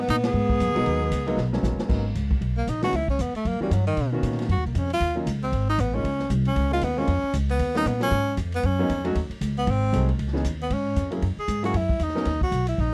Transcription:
Already playing: alto saxophone B3
0.01 tenor saxophone B3
0.08 upright bass A#2, tenor saxophone D#4, kick, hi-hat pedal, ride
0.24 tenor saxophone G#4, snare, ride
0.33 upright bass G#2
0.49 kick
0.60 upright bass F#2, hi-hat pedal, ride
0.67 upright bass D#2
0.75 upright bass B1, grand piano F#3 G#3 B3 D#4 A#4, ride
0.85 upright bass D#2, kick, ride
1.11 upright bass C#2, kick, hi-hat pedal, ride
1.27 grand piano F#3 G#3 A#3 B3 D#4, ride
1.37 upright bass B1, snare
1.53 grand piano F#3 G#3 A#3 B3 C#4, snare
1.63 upright bass A#1, snare, hi-hat pedal
1.78 muted upright bass stroke, snare
1.88 upright bass G#1, grand piano F#3 A#3 B3 C#4 D#4, kick, crash
2.15 upright bass C#2, kick, hi-hat pedal, ride
2.31 kick
2.41 upright bass B1, kick, ride
2.57 tenor saxophone A#3
2.67 upright bass A#1, tenor saxophone D#4, kick, hi-hat pedal, ride
2.82 grand piano E3 G#3 B3 C#4 D#4, tenor saxophone F#4, snare, ride
2.93 upright bass C#2, tenor saxophone E4, kick, snare, ride
3.08 tenor saxophone C#4, kick
3.19 upright bass E2, tenor saxophone B3, kick, hi-hat pedal, ride
3.33 tenor saxophone A3, muted upright bass stroke, ride
3.45 upright bass F#2, tenor saxophone A#3, kick, ride
3.60 grand piano E3 G3 A#3 C#4 F#4, tenor saxophone G3, muted upright bass stroke
3.71 upright bass G2, tenor saxophone F#3, kick, hi-hat pedal, ride
3.87 tenor saxophone D#3, ride
3.97 upright bass B2, kick, ride
4.12 grand piano D#3 A#3 B3 C#4 F#4
4.23 upright bass A#2, kick, hi-hat pedal, ride
4.32 snare
4.39 snare, ride
4.49 upright bass F#2, tenor saxophone F#4, kick, ride
4.56 upright bass D#2
4.65 upright bass B1, tenor saxophone A#3
4.75 upright bass F2, tenor saxophone C#4, kick, hi-hat pedal, ride
4.90 tenor saxophone F4, ride
5.00 upright bass D#2, kick, ride
5.15 grand piano F#3 A#3 C#4 D#4 F4
5.26 upright bass C#2, kick, hi-hat pedal, ride
5.43 tenor saxophone C4
5.52 upright bass G#1, kick, ride
5.70 tenor saxophone D#4
5.78 upright bass A1, tenor saxophone B3, kick, hi-hat pedal, ride
5.93 grand piano G#3 A#3 C#4 D#4 F4, tenor saxophone C#4
6.04 upright bass C#2, kick, ride
6.19 snare
6.30 upright bass C2, kick, hi-hat pedal, ride
6.45 tenor saxophone C#4, ride
6.56 upright bass C#2, kick, ride
6.71 grand piano G#3 A#3 C#4 D#4 F4, tenor saxophone F4
6.81 upright bass D#2, tenor saxophone B3, kick, hi-hat pedal, ride
6.97 grand piano G#3 A#3 C4 C#4 F4, tenor saxophone C#4
7.07 upright bass F2, kick, ride
7.23 muted upright bass stroke
7.34 upright bass C#2, kick, hi-hat pedal, ride
7.49 tenor saxophone B3, ride
7.59 upright bass D#2, kick, ride
7.75 grand piano G3 A#3 B3 C#4 D#4, tenor saxophone D#4, snare
7.85 upright bass A#2, tenor saxophone B3, kick, hi-hat pedal, ride
8.00 grand piano F#3 A#3 B3 C#4 F4, tenor saxophone C#4, snare, ride
8.11 upright bass G#2, kick, ride
8.37 upright bass F2, kick, hi-hat pedal, ride
8.52 tenor saxophone B3, ride
8.63 upright bass F#2, tenor saxophone C#4, kick, ride
8.79 grand piano F#3 A#3 B3 C#4 D#4
8.89 upright bass F2, kick, hi-hat pedal, ride
9.04 grand piano F#3 A3 C#4 D#4 F#4, ride
9.15 upright bass D#2, kick, ride
9.29 muted upright bass stroke, ride
9.41 upright bass C#2, kick, hi-hat pedal, ride
9.58 tenor saxophone B3
9.67 upright bass G#1, tenor saxophone C4, kick, ride
9.92 upright bass C2, grand piano F#3 A3 C4 D#4 G#4, kick, hi-hat pedal, ride
10.09 ride
10.19 upright bass C#2, kick, ride
10.27 snare
10.33 grand piano E3 B3 C#4 D#4 G#4, snare
10.44 upright bass D#2, kick, hi-hat pedal, ride
10.62 tenor saxophone B3
10.70 upright bass G#2, tenor saxophone C#4, kick, ride
10.96 upright bass F2, kick, hi-hat pedal, ride
11.11 grand piano F#3 A#3 C#4 E4 G#4, ride
11.22 upright bass F#2, kick, ride
11.37 tenor saxophone G#4, muted upright bass stroke
11.48 upright bass G#2, kick, hi-hat pedal, ride
11.63 grand piano F#3 A#3 C#4 E4 G#4, tenor saxophone F#4, ride
11.74 upright bass F#2, tenor saxophone E4, kick, ride
11.89 kick
11.99 upright bass E2, tenor saxophone D#4, kick, hi-hat pedal, ride
12.08 snare
12.15 grand piano F#3 B3 C#4 D#4 A#4, snare
12.25 upright bass D#2, kick, snare, ride
12.41 tenor saxophone F#4, kick
12.51 upright bass B1, kick, hi-hat pedal, ride
12.67 tenor saxophone E4, ride
12.78 upright bass A#1, tenor saxophone D#4, kick

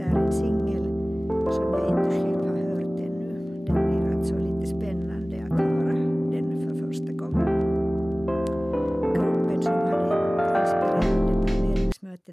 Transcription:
Already playing: reed electric piano E3 B3 C4 D4 E4 G4 C5
0.07 reed electric piano D2 F3 A3
0.12 reed electric piano C4 E4 G4
1.30 reed electric piano C4 A4
1.47 reed electric piano E4 C5
1.73 reed electric piano F4 D5
1.88 reed electric piano F3 A#3
1.93 reed electric piano C4 D#4
1.97 reed electric piano G4
3.68 reed electric piano D2 F3 A3
3.73 reed electric piano C4 E4 G4
5.51 reed electric piano E3 B3
5.55 reed electric piano C4 D4
5.59 reed electric piano G4
7.32 reed electric piano D2 F3 A3
7.37 reed electric piano C4 E4 F4
7.47 reed electric piano G4
8.28 reed electric piano E4 C5
8.73 reed electric piano D4 B4
9.03 reed electric piano C4 A4
9.15 reed electric piano F3 A#3
9.19 reed electric piano C4 D#4 G4
9.66 reed electric piano A4 F5
9.92 reed electric piano F4 D5
10.11 reed electric piano G4 D#5
10.39 reed electric piano A4 F5
10.55 reed electric piano F4 D5 G5
10.82 reed electric piano D#4 C5
10.96 reed electric piano F3 A3
11.01 sub bass D1, reed electric piano C4 E4, closed hi-hat
11.05 reed electric piano G4
11.47 closed hi-hat
11.76 closed hi-hat

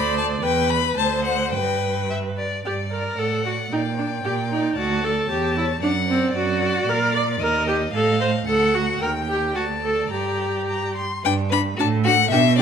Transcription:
Already playing: cello D2, violin C5 B5, viola D5
0.18 violin A5
0.42 cello E2, viola B4, violin B4 G5
0.70 violin B5
0.96 cello D2, viola C5, violin C5 A5
1.25 violin F#5
1.52 cello G2, viola B4, violin B4 G5
2.10 violin E5
2.38 violin D5
2.64 cello G2, viola G4, violin D5
2.91 viola A#4, violin D5
3.17 cello A2, viola A4, violin D5 F#5
3.44 viola F#4, violin D5
3.70 cello A#2, viola D#4, violin D5 G5
3.97 viola D4, violin D5
4.23 cello A#2, viola G4, violin D5
4.51 viola D#4, violin D5
4.76 cello D2, viola F#4, violin D5 A5
5.03 viola A4, violin D5
5.29 cello E2, viola G4, violin C#5
5.56 viola E4, violin C#5
5.82 cello F#2, viola D4, violin D5 F#5
6.08 viola C4, violin D5
6.33 cello F#2, viola F#4, violin D5
6.60 violin D5
6.86 cello A#2, viola A#4, violin D5
7.15 viola D5
7.39 cello D#2, viola A#4, violin D#5
7.68 viola G4
7.93 cello A2, viola A4, violin D#5 F5
8.21 viola C5
8.47 cello D2, viola A4, violin F#5
8.74 viola F#4
9.00 cello D#2, viola A#4, violin G5
9.28 viola G4
9.55 cello D2, viola F#4, violin D5 A5
9.84 viola A4
10.11 cello G2, viola G4, violin A#5
10.69 violin A#5
10.96 violin C6
11.24 cello G2, viola D4, violin B4 G5
11.49 viola D4, violin B4 B5
11.77 cello A2, viola D4, violin F#4 A5
12.04 viola D4, violin F#4 F#5
12.31 cello B2, viola D4, violin G4 E5
12.58 viola D4

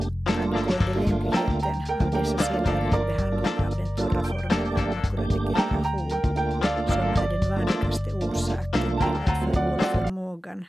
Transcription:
Already playing: fingered electric bass F1
0.01 closed hi-hat
0.26 clean electric guitar F3 A#3 D4 A4, tonewheel organ A3 A#3 D4 F4, snare, closed hi-hat
0.42 closed hi-hat
0.53 fingered electric bass G1, clean electric guitar F3 A#3 D4 A4, snare
0.67 clean electric guitar A#3 D4 A4, snare
0.79 fingered electric bass G1, clean electric guitar F3 A#3 D4 A4, kick, crash
0.95 tonewheel organ A3 A#3 D4 F4
1.07 fingered electric bass G1, kick, closed hi-hat
1.32 clean electric guitar F3 A#3 D4 A4, upright piano G5 A5, muted fingered electric bass stroke, snare, closed hi-hat
1.37 upright piano A#5
1.48 fingered electric bass D2, kick, snare
1.59 upright piano G5 A#5, closed hi-hat
1.74 closed hi-hat
1.85 upright piano A#4 G5, closed hi-hat
2.00 fingered electric bass D2, tonewheel organ A3 A#3 D4 F4, kick, closed hi-hat
2.12 tonewheel organ A3 A#3 D4 G4, upright piano A#4 G5, closed hi-hat
2.26 closed hi-hat
2.38 clean electric guitar F3 A#3 D4 A4, upright piano D5 F5, snare, closed hi-hat
2.53 tonewheel organ A3 A#3 D4 F4, closed hi-hat
2.64 fingered electric bass G1, clean electric guitar F3 A#3 D4 A4, upright piano D5 F5, kick, closed hi-hat
2.79 clean electric guitar A#3 D4 A4
2.92 fingered electric bass G1, upright piano A#4 D5, kick, closed hi-hat
3.18 fingered electric bass G1, kick, closed hi-hat
3.32 tonewheel organ A#3 D4 F4 A4
3.44 clean electric guitar F3 A#3 D4 A4, snare, closed hi-hat
3.59 fingered electric bass G1, kick
3.71 closed hi-hat
3.85 closed hi-hat
3.97 tonewheel organ A#3 D4 F4 A4, closed hi-hat
4.12 fingered electric bass F1, kick
4.24 tonewheel organ G5, closed hi-hat
4.38 closed hi-hat
4.50 clean electric guitar F3 A#3 D4 A4, tonewheel organ A3 A#3 D4 G4 D5, snare, closed hi-hat
4.65 closed hi-hat
4.76 fingered electric bass G1, clean electric guitar F3 A#3 D4 A4, kick, snare, closed hi-hat
4.91 clean electric guitar A#3 D4 A4, closed hi-hat
5.04 fingered electric bass G1, kick, closed hi-hat
5.17 tonewheel organ A3 A#3 D4 G4
5.30 fingered electric bass G1, kick, closed hi-hat
5.54 clean electric guitar F3 A#3 D4, upright piano A5, closed hi-hat
5.58 clean electric guitar A4, upright piano G5 A#5, snare
5.71 fingered electric bass D2, kick
5.84 upright piano G5 A#5, closed hi-hat
5.98 closed hi-hat
6.10 upright piano A#4 G5, closed hi-hat
6.23 fingered electric bass D2, tonewheel organ A3 A#3 D4 F4, kick, closed hi-hat
6.35 tonewheel organ A3 A#3 D4 F4, upright piano A#4 G5, closed hi-hat
6.51 closed hi-hat
6.62 clean electric guitar F3 A#3 D4 A4, upright piano D5 F5, snare, closed hi-hat
6.76 tonewheel organ A3 A#3 D4 F4, closed hi-hat
6.88 fingered electric bass G1, clean electric guitar F3 A#3 D4 A4, upright piano D5, kick, closed hi-hat
6.92 upright piano F5
7.02 clean electric guitar A#3 D4 A4
7.16 fingered electric bass G1, upright piano D5, kick, closed hi-hat
7.42 fingered electric bass G1, kick, closed hi-hat
7.56 tonewheel organ A3 A#3 D4 F4
7.67 clean electric guitar F3 A#3 D4 A4, snare, closed hi-hat
7.83 fingered electric bass G1, kick
7.95 closed hi-hat
8.09 closed hi-hat
8.21 tonewheel organ A3 A#3 D4 F4, closed hi-hat
8.36 fingered electric bass F1
8.47 snare, closed hi-hat
8.62 closed hi-hat
8.73 fingered electric bass C2, clean electric guitar F3 A#3 D4 A4, tonewheel organ A3 A#3 D4 F4, snare, closed hi-hat
8.89 closed hi-hat
8.97 fingered electric bass D2, clean electric guitar F3 A#3, upright piano A5, kick, closed hi-hat
9.02 clean electric guitar D4 A4, upright piano G5 A#5
9.14 clean electric guitar A#3 D4 A4, closed hi-hat
9.26 fingered electric bass D2, clean electric guitar F#3 C4 F4 A4, upright piano F#5 A#5, kick, closed hi-hat
9.41 tonewheel organ F#3 A3 C4 F4
9.53 fingered electric bass D2, upright piano D5 F#5, kick, closed hi-hat
9.79 clean electric guitar F#3 C4 F4 A4, upright piano D5 F#5, muted fingered electric bass stroke, snare, closed hi-hat
9.94 fingered electric bass A1, kick
10.04 upright piano F5, closed hi-hat

